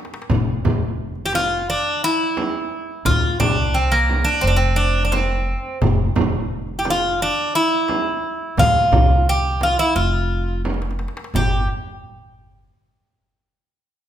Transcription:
0.05 darbuka ka medium
0.14 darbuka tek medium
0.22 darbuka ka medium
0.30 0.58 F1 medium
0.30 frame drum medium
0.30 darbuka dum medium
0.65 1.74 F1 medium
0.65 darbuka dum medium
0.65 frame drum medium
0.82 darbuka ka soft
1.15 darbuka ka soft
1.26 1.33 G4 medium
1.32 1.69 F4 medium
1.32 darbuka tek medium
1.32 frame drum medium
1.70 2.04 D4 medium
2.04 3.05 E4 medium
2.37 darbuka tek medium
2.37 frame drum medium
2.73 darbuka ka soft
3.05 3.34 D2 medium
3.05 3.39 F4 medium
3.05 frame drum medium
3.05 darbuka dum medium
3.40 4.22 C2 medium
3.40 3.76 D4 medium
3.40 darbuka dum medium
3.40 frame drum medium
3.58 darbuka ka soft
3.74 3.93 C4 medium
3.92 4.28 A#3 medium
3.92 darbuka ka soft
4.09 frame drum medium
4.24 4.44 D4 medium
4.41 5.52 F1 medium
4.41 4.50 C4 medium
4.47 4.56 D4 medium
4.56 4.79 C4 medium
4.76 5.03 D4 medium
5.05 5.12 D4 medium
5.12 5.78 C4 medium
5.12 darbuka tek medium
5.12 frame drum medium
5.48 darbuka ka soft
5.82 6.09 F1 medium
5.82 darbuka dum medium
5.82 frame drum medium
6.16 7.25 F1 medium
6.16 darbuka dum medium
6.16 frame drum medium
6.34 darbuka ka soft
6.68 darbuka ka soft
6.79 6.86 G4 medium
6.85 darbuka tek medium
6.85 frame drum medium
6.90 7.22 F4 medium
7.20 7.55 D4 medium
7.20 darbuka ka soft
7.55 8.59 E4 medium
7.88 darbuka tek medium
7.88 frame drum medium
8.23 darbuka ka soft
8.57 8.85 D2 medium
8.57 9.29 F4 medium
8.57 darbuka dum medium
8.57 frame drum medium
8.92 9.74 C2 medium
8.92 darbuka dum medium
8.92 frame drum medium
9.09 darbuka ka soft
9.26 9.63 G4 medium
9.26 darbuka ka soft
9.43 darbuka ka soft
9.61 9.79 F4 medium
9.61 darbuka tek medium
9.61 frame drum medium
9.79 9.95 E4 medium
9.96 11.04 F1 medium
9.96 10.61 F4 medium
10.30 darbuka ka soft
10.48 darbuka ka soft
10.65 darbuka tek soft
10.65 frame drum medium
10.74 darbuka ka medium
10.82 darbuka tek medium
10.91 darbuka ka medium
10.99 darbuka tek medium
11.08 darbuka ka medium
11.17 darbuka tek medium
11.24 darbuka ka medium
11.34 11.66 G1 medium
11.34 11.67 G4 medium
11.34 darbuka dum medium
11.34 frame drum medium

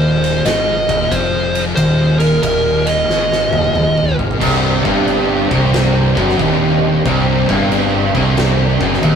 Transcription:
0.00 0.41 D#1 loud
0.00 0.44 D#2 loud
0.00 4.38 D#3 medium
0.00 4.38 G#3 medium
0.00 4.38 F4 medium
0.00 0.48 C5 loud
0.24 ride medium
0.45 0.86 G#1 medium
0.45 0.87 G#2 medium
0.45 1.14 D#5 loud
0.45 snare loud
0.45 ride medium
0.88 1.10 D#1 medium
0.88 1.12 D#2 loud
0.88 kick loud
0.88 ride medium
1.11 1.74 F1 medium
1.11 1.77 F2 loud
1.11 1.62 C5 medium
1.11 kick loud
1.11 ride medium
1.55 ride medium
1.76 2.40 D#1 loud
1.76 2.42 D#2 loud
1.76 2.19 C5 loud
1.76 kick loud
1.76 ride medium
2.19 2.42 A#4 medium
2.19 ride medium
2.43 3.06 D#1 medium
2.43 3.08 D#2 loud
2.43 2.88 A#4 medium
2.43 kick loud
2.43 ride loud
2.86 4.15 D#5 medium
2.86 ride medium
3.08 3.49 G#1 medium
3.08 3.51 G#2 medium
3.08 snare medium
3.32 snare medium
3.52 3.74 D#1 medium
3.52 3.73 D#2 loud
3.52 high tom medium
3.64 high tom medium
3.74 4.16 D#1 medium
3.74 4.17 D#2 medium
3.74 mid tom medium
3.97 mid tom medium
4.19 4.40 G#1 medium
4.19 4.41 G#2 loud
4.19 floor tom medium
4.31 floor tom medium
4.41 4.82 C1 medium
4.41 4.85 C2 loud
4.41 9.15 C3 medium
4.41 9.15 D4 medium
4.41 9.15 G4 medium
4.41 kick loud
4.41 crash loud
4.41 crash medium
4.85 5.47 G1 loud
4.85 5.50 G2 loud
4.85 kick loud
5.08 crash medium
5.51 6.13 C1 medium
5.51 6.16 C2 loud
5.51 kick loud
5.73 snare loud
5.73 crash medium
6.17 6.38 F#1 medium
6.17 6.37 F#2 loud
6.17 kick loud
6.29 snare soft
6.38 7.02 D#1 medium
6.38 7.04 D#2 loud
6.38 kick loud
6.38 crash medium
7.05 7.46 C1 medium
7.05 7.47 C2 loud
7.05 kick loud
7.05 crash medium
7.48 8.11 G1 loud
7.48 8.13 G2 loud
7.48 kick loud
7.71 crash medium
8.15 8.77 C1 medium
8.15 8.79 C2 loud
8.15 kick loud
8.37 snare loud
8.37 crash medium
8.81 9.02 F#1 loud
8.81 9.01 F#2 loud
8.81 kick loud
8.93 snare soft
9.02 9.15 D#1 medium
9.02 9.15 D#2 loud
9.02 kick loud
9.02 crash medium

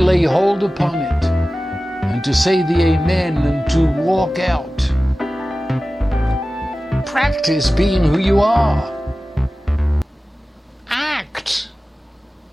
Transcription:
0.00 0.22 D2 medium
0.00 0.29 C4 medium
0.00 0.30 E4 medium
0.00 0.30 F4 medium
0.00 0.30 G4 medium
0.29 1.18 C4 medium
0.29 1.18 E4 medium
0.29 1.18 F4 medium
0.29 1.18 G4 medium
0.80 0.88 D3 loud
0.93 1.20 F5 loud
1.10 1.19 D2 medium
1.21 1.45 E2 loud
1.21 2.39 B3 medium
1.21 2.39 D4 medium
1.21 2.39 E4 medium
1.21 2.39 G4 medium
1.21 1.55 E5 loud
1.53 2.15 F#5 loud
1.72 1.76 G2 medium
2.02 2.11 G2 medium
2.14 3.38 G5 loud
2.33 2.41 D2 medium
2.75 2.98 E2 medium
2.75 3.63 B3 medium
2.75 3.63 D4 medium
2.75 3.63 E4 medium
2.75 3.63 A4 medium
3.05 3.20 E2 medium
3.36 3.51 B1 medium
3.36 3.99 E5 loud
3.66 3.90 C2 loud
3.66 4.84 B2 medium
3.66 4.84 D4 medium
3.66 4.85 E4 medium
3.66 3.75 F4 medium
3.74 4.88 G4 medium
3.97 4.16 D5 medium
4.17 4.21 B1 medium
4.17 4.74 C5 medium
4.47 4.56 B1 medium
4.78 4.86 C2 loud
4.89 5.12 C2 loud
5.19 6.08 B3 medium
5.19 6.08 D4 medium
5.19 6.08 E4 medium
5.19 6.08 G4 loud
5.19 5.38 B5 medium
5.40 5.49 A5 medium
5.51 5.79 E5 medium
5.51 5.79 G5 medium
5.69 5.78 C3 loud
5.81 5.99 D5 medium
5.81 6.09 E5 medium
6.00 6.08 G1 medium
6.00 6.30 B4 medium
6.11 6.34 A1 loud
6.11 7.29 B3 medium
6.11 7.29 C4 medium
6.11 7.29 E4 medium
6.11 7.30 G4 medium
6.11 6.44 G5 loud
6.42 6.75 A5 loud
6.61 6.66 C2 medium
6.73 7.05 E5 loud
6.92 7.00 C2 medium
7.04 8.26 D5 loud
7.23 7.31 G1 loud
7.64 7.87 A1 medium
7.64 8.52 B3 medium
7.64 8.52 C4 medium
7.64 8.53 E4 medium
7.64 8.53 G4 medium
7.94 8.09 A1 medium
8.25 8.40 C2 medium
8.25 9.14 E5 medium
8.56 8.79 D2 loud
8.56 9.74 C4 medium
8.56 9.74 E4 medium
8.56 9.74 F4 medium
8.56 9.74 G4 medium
9.06 9.10 C2 medium
9.37 9.45 C2 medium
9.67 9.76 D2 loud
9.78 10.01 D2 medium

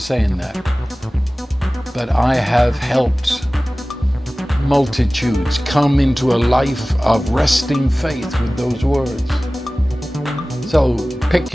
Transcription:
0.06 closed hi-hat medium
0.18 kick loud
0.31 0.34 B2 medium
0.42 0.46 B2 medium
0.42 open hi-hat loud
0.55 0.61 F#3 loud
0.55 clap soft
0.55 closed hi-hat medium
0.66 kick loud
0.66 clap loud
0.79 0.85 B2 medium
0.90 0.94 B3 medium
0.90 open hi-hat loud
1.03 1.09 A2 medium
1.03 closed hi-hat medium
1.14 1.18 B2 loud
1.14 kick loud
1.27 closed hi-hat soft
1.38 1.45 B3 medium
1.38 open hi-hat loud
1.50 kick medium
1.50 closed hi-hat medium
1.62 1.69 F#3 loud
1.62 kick loud
1.62 clap loud
1.74 1.81 B3 medium
1.74 closed hi-hat soft
1.86 1.90 B3 medium
1.86 open hi-hat loud
1.98 closed hi-hat medium
2.10 kick loud
2.22 2.26 B2 medium
2.22 closed hi-hat soft
2.34 2.41 E3 medium
2.34 open hi-hat loud
2.46 2.53 E3 medium
2.46 closed hi-hat medium
2.58 kick loud
2.58 clap loud
2.71 2.77 D3 medium
2.82 2.89 B2 loud
2.82 open hi-hat loud
2.94 3.01 B3 loud
2.94 closed hi-hat medium
3.06 3.10 B2 loud
3.06 10.70 B3 medium
3.06 10.70 D4 medium
3.06 10.70 F#4 medium
3.06 10.70 D5 medium
3.06 kick loud
3.18 closed hi-hat soft
3.30 3.37 B3 medium
3.30 open hi-hat loud
3.42 kick medium
3.42 closed hi-hat medium
3.54 3.61 D4 loud
3.54 kick loud
3.54 clap loud
3.66 3.73 B3 medium
3.66 closed hi-hat soft
3.78 3.82 B3 medium
3.78 open hi-hat loud
3.90 closed hi-hat medium
3.90 high woodblock medium
4.02 kick loud
4.14 4.18 B2 medium
4.26 4.30 B2 medium
4.26 open hi-hat loud
4.38 4.45 F#3 loud
4.38 clap soft
4.38 closed hi-hat medium
4.50 kick loud
4.50 clap loud
4.63 4.69 B2 medium
4.74 4.78 B3 medium
4.74 open hi-hat loud
4.86 4.93 A2 medium
4.86 closed hi-hat medium
4.98 5.02 B2 loud
4.98 kick loud
5.10 closed hi-hat medium
5.22 5.29 B3 medium
5.22 open hi-hat loud
5.34 5.42 A4 medium
5.34 kick medium
5.34 closed hi-hat medium
5.46 5.53 D4 loud
5.46 5.54 A4 medium
5.46 kick loud
5.46 clap loud
5.58 5.65 B3 medium
5.58 closed hi-hat soft
5.70 5.74 B3 medium
5.70 open hi-hat loud
5.82 closed hi-hat medium
5.82 high woodblock medium
5.94 kick loud
6.06 6.10 B2 medium
6.18 6.22 B2 medium
6.18 open hi-hat loud
6.30 6.37 F#3 loud
6.30 closed hi-hat medium
6.42 kick loud
6.42 clap loud
6.54 6.61 B2 medium
6.54 high woodblock medium
6.66 6.70 B3 medium
6.66 open hi-hat loud
6.78 6.85 A2 medium
6.78 closed hi-hat medium
6.90 6.94 B2 loud
6.90 kick loud
7.02 closed hi-hat medium
7.14 7.21 B3 medium
7.14 open hi-hat medium
7.26 kick medium
7.26 closed hi-hat medium
7.38 7.45 D4 loud
7.38 kick loud
7.38 clap loud
7.50 7.57 B3 medium
7.50 closed hi-hat medium
7.62 7.66 B3 medium
7.62 open hi-hat medium
7.74 closed hi-hat medium
7.74 high woodblock medium
7.86 kick loud
7.98 8.02 B2 medium
8.10 8.14 B2 medium
8.10 open hi-hat loud
8.22 8.29 F#3 loud
8.22 clap soft
8.22 closed hi-hat medium
8.34 kick loud
8.34 clap loud
8.46 8.53 B2 medium
8.58 8.62 B3 medium
8.58 open hi-hat loud
8.70 8.77 A2 medium
8.70 closed hi-hat medium
8.82 8.86 B2 loud
8.82 kick loud
8.94 closed hi-hat medium
9.06 9.13 B3 medium
9.06 open hi-hat loud
9.18 kick medium
9.18 closed hi-hat medium
9.30 9.37 D4 loud
9.30 kick loud
9.30 clap loud
9.42 9.49 B3 medium
9.42 closed hi-hat medium
9.54 9.58 B3 medium
9.54 open hi-hat medium
9.67 closed hi-hat medium
9.67 high woodblock medium
9.78 kick loud
9.91 9.94 B2 medium
9.91 closed hi-hat soft
10.02 10.06 D3 medium
10.02 open hi-hat loud
10.15 10.40 D3 loud
10.15 closed hi-hat medium
10.27 clap loud
10.38 10.45 F#3 medium
10.38 high woodblock medium
10.50 10.64 B2 medium
10.50 open hi-hat loud
10.62 10.69 B3 loud
10.62 closed hi-hat medium
10.74 10.78 B2 loud
10.74 11.48 B3 medium
10.74 11.48 D4 medium
10.74 11.48 F#4 medium
10.74 11.48 D5 medium
10.74 kick loud
10.74 closed hi-hat medium
10.98 11.05 B3 medium
10.98 11.07 B3 medium
10.98 11.07 D4 medium
10.98 11.07 F#4 loud
10.98 open hi-hat loud
11.11 closed hi-hat medium
11.22 11.29 D4 loud
11.22 kick loud
11.22 clap loud
11.22 closed hi-hat medium
11.34 11.48 B3 medium
11.34 11.41 B3 medium
11.34 11.48 D4 medium
11.34 11.48 F#4 loud

